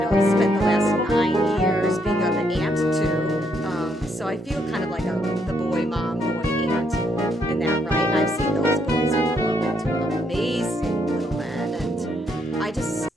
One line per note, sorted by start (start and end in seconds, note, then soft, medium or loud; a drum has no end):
0.10 0.49 A#1 medium
0.10 0.56 G3 loud
0.10 0.56 D#4 medium
0.10 0.56 G5 medium
0.10 concert bass drum medium
0.35 0.44 D#4 medium
0.35 0.44 G4 medium
0.35 0.44 A#4 medium
0.35 0.44 D#5 medium
0.35 snare medium
0.59 1.01 G#1 medium
0.59 0.94 G#3 medium
0.59 1.08 F4 medium
0.59 0.93 G#5 medium
0.59 concert bass drum medium
0.59 snare medium
0.59 crash soft
0.84 0.93 D#4 medium
0.84 0.93 G#4 medium
0.84 0.93 B4 medium
0.84 0.94 D#5 medium
0.84 snare medium
0.96 1.02 B3 medium
0.96 1.02 B5 medium
1.08 1.49 D#2 medium
1.08 1.19 A#3 loud
1.08 1.54 D#4 medium
1.08 1.32 A#5 medium
1.08 concert bass drum medium
1.08 snare medium
1.32 1.56 G#3 medium
1.32 1.42 D#4 medium
1.32 1.42 G#4 medium
1.32 1.42 B4 medium
1.32 1.42 D#5 medium
1.32 1.38 G#5 medium
1.32 snare medium
1.46 snare soft
1.56 1.98 A1 medium
1.56 1.69 F#3 medium
1.56 2.06 F#4 medium
1.56 1.79 F#5 medium
1.56 concert bass drum medium
1.81 1.93 F#3 medium
1.81 1.90 D#4 medium
1.81 1.91 A4 medium
1.81 1.91 C5 medium
1.81 1.91 D#5 medium
1.81 1.87 F#5 medium
1.81 snare soft
2.04 2.47 A#1 medium
2.04 2.40 G#3 medium
2.04 2.50 F4 medium
2.04 2.39 G#5 medium
2.04 concert bass drum medium
2.30 2.40 D4 medium
2.30 2.40 F4 medium
2.30 2.40 B4 medium
2.30 2.39 F5 soft
2.30 snare medium
2.42 2.49 F3 medium
2.42 2.54 F5 medium
2.54 2.96 D#2 medium
2.54 3.97 D#3 medium
2.54 4.22 F#4 medium
2.54 3.97 D#5 medium
2.54 concert bass drum medium
2.54 snare medium
2.79 2.88 D#4 soft
2.79 2.88 F#4 soft
2.79 2.88 A#4 soft
2.79 2.88 D#5 soft
2.79 snare soft
3.04 3.44 A#1 medium
3.04 concert bass drum medium
3.04 snare medium
3.27 3.36 D#4 soft
3.27 3.36 F#4 soft
3.27 3.37 A#4 soft
3.27 3.37 D#5 soft
3.27 snare soft
3.41 snare soft
3.52 3.93 D#2 medium
3.52 concert bass drum medium
3.52 snare medium
3.76 3.85 D#4 soft
3.76 3.85 F#4 soft
3.76 3.85 A#4 soft
3.76 3.85 D#5 soft
4.01 4.42 A#1 medium
4.01 concert bass drum medium
4.01 snare medium
4.25 4.34 D#4 soft
4.25 4.34 F#4 soft
4.25 4.34 A#4 soft
4.25 4.34 D#5 soft
4.50 4.91 D#2 medium
4.50 4.73 F#4 medium
4.50 concert bass drum medium
4.50 snare medium
4.50 crash soft
4.74 4.83 F#3 soft
4.74 4.83 A#3 soft
4.74 4.83 D#4 soft
4.74 4.83 F#4 soft
4.74 4.97 G#4 medium
4.74 4.83 A#4 medium
4.74 snare soft
4.98 5.39 A#1 medium
4.98 5.44 F#3 medium
4.98 5.23 A#4 medium
4.98 concert bass drum medium
4.98 snare medium
5.22 5.32 F#3 soft
5.22 5.32 A#3 soft
5.22 5.32 D#4 medium
5.22 5.31 F#4 medium
5.22 5.46 F#4 medium
5.22 5.31 A#4 medium
5.22 snare medium
5.35 snare soft
5.46 5.88 D#2 medium
5.46 6.43 A#3 medium
5.46 5.70 F#4 medium
5.46 concert bass drum medium
5.71 5.80 F#3 medium
5.71 5.81 A#3 medium
5.71 5.80 D#4 medium
5.71 5.80 F#4 medium
5.71 5.80 A#4 medium
5.71 5.83 B4 medium
5.71 snare soft
5.95 6.36 A#1 medium
5.95 6.07 A#4 medium
5.95 concert bass drum medium
6.19 6.29 F#3 medium
6.19 6.29 A#3 medium
6.19 6.29 D#4 medium
6.19 6.29 F#4 medium
6.19 6.42 A#4 medium
6.19 6.29 A#4 medium
6.19 snare medium
6.43 6.85 D#2 medium
6.43 7.86 A#3 medium
6.43 6.67 C#5 medium
6.43 concert bass drum medium
6.43 snare medium
6.67 6.77 G3 medium
6.67 6.78 A#3 medium
6.67 6.77 D#4 medium
6.67 6.78 G4 medium
6.67 6.78 A#4 medium
6.67 6.79 B4 medium
6.67 snare medium
6.92 7.34 A#1 medium
6.92 7.03 A#4 medium
6.92 concert bass drum medium
6.92 snare medium
7.17 7.26 G3 medium
7.17 7.26 A#3 medium
7.17 7.26 D#4 medium
7.17 7.27 G4 medium
7.17 7.28 G#4 medium
7.17 7.27 A#4 medium
7.17 snare medium
7.30 snare medium
7.40 7.83 D#2 medium
7.40 7.52 G4 loud
7.40 concert bass drum medium
7.65 7.74 G3 medium
7.65 7.75 A#3 medium
7.65 7.75 D#4 medium
7.65 7.76 G4 medium
7.65 7.76 A#4 loud
7.65 7.75 A#4 medium
7.65 snare medium
7.89 8.27 A#1 medium
7.89 8.36 D#4 medium
7.89 8.35 G4 loud
7.89 concert bass drum medium
8.15 8.24 G3 medium
8.15 8.24 A#3 medium
8.15 8.23 D#4 medium
8.15 8.24 G4 medium
8.15 8.24 A#4 medium
8.15 snare medium
8.38 8.80 G#1 medium
8.38 8.85 C#4 medium
8.38 8.49 G#4 loud
8.38 concert bass drum medium
8.38 snare medium
8.38 crash soft
8.63 8.72 D#3 medium
8.63 8.72 B3 medium
8.63 8.72 D#4 medium
8.63 8.74 A#4 loud
8.63 8.73 B4 medium
8.63 snare medium
8.88 9.28 D#2 medium
8.88 9.34 B3 medium
8.88 9.10 B4 loud
8.88 concert bass drum medium
8.88 snare medium
9.11 9.20 D#3 medium
9.11 9.20 B3 medium
9.11 9.20 D#4 medium
9.11 9.21 D#4 medium
9.11 9.34 G#4 loud
9.11 9.21 B4 medium
9.11 snare medium
9.25 snare medium
9.35 9.77 A1 medium
9.35 9.82 A3 medium
9.35 9.70 F#4 loud
9.35 concert bass drum medium
9.60 9.69 D#3 medium
9.60 9.69 C4 medium
9.60 9.69 D#4 medium
9.60 9.70 D#4 medium
9.60 9.70 C5 medium
9.60 snare soft
9.73 9.84 F#4 medium
9.84 10.25 A1 medium
9.84 10.30 C4 medium
9.84 10.08 F4 medium
9.84 concert bass drum medium
10.09 10.18 D#3 soft
10.09 10.18 C4 medium
10.09 10.18 D#4 medium
10.09 10.20 F#4 medium
10.09 10.18 C5 medium
10.09 snare soft
10.33 10.74 A#1 medium
10.33 12.04 D4 medium
10.33 11.76 F4 medium
10.33 concert bass drum medium
10.33 snare medium
10.57 10.66 F3 medium
10.57 10.66 A#3 soft
10.57 10.66 D4 soft
10.57 10.68 D4 soft
10.57 10.68 A#4 soft
10.57 snare soft
10.82 11.23 F2 medium
10.82 11.08 G#3 medium
10.82 concert bass drum medium
10.82 snare medium
11.06 11.15 F3 soft
11.06 11.15 A#3 soft
11.06 11.30 A#3 soft
11.06 11.15 D4 soft
11.06 11.16 D4 soft
11.06 11.16 A#4 soft
11.06 snare medium
11.19 snare medium
11.30 11.71 A#1 medium
11.30 11.42 D4 medium
11.30 concert bass drum medium
11.30 snare medium
11.54 11.63 F3 soft
11.54 11.63 A#3 soft
11.54 11.78 A#3 medium
11.54 11.63 D4 soft
11.54 11.64 D4 soft
11.54 11.64 A#4 soft
11.79 12.20 F2 medium
11.79 12.06 A#3 medium
11.79 concert bass drum medium
11.79 snare medium
12.02 12.12 F3 soft
12.02 12.12 A#3 soft
12.02 12.12 D4 soft
12.02 12.13 D4 soft
12.02 12.29 D#4 medium
12.02 12.13 A#4 soft
12.28 12.69 D#2 medium
12.28 12.39 F#4 medium
12.28 concert bass drum medium
12.28 snare medium
12.28 crash soft
12.52 12.61 D#3 medium
12.52 12.61 A#3 soft
12.52 12.61 D#4 soft
12.52 12.64 G#4 medium
12.52 12.62 A#4 medium
12.52 snare soft
12.77 13.09 A#1 medium
12.77 13.09 D#4 medium
12.77 13.00 A#4 medium
12.77 concert bass drum medium
12.77 snare medium
13.00 13.09 D#3 medium
13.00 13.09 A#3 medium
13.00 13.09 D#4 medium
13.00 13.09 F#4 medium
13.00 13.09 A#4 medium
13.00 snare medium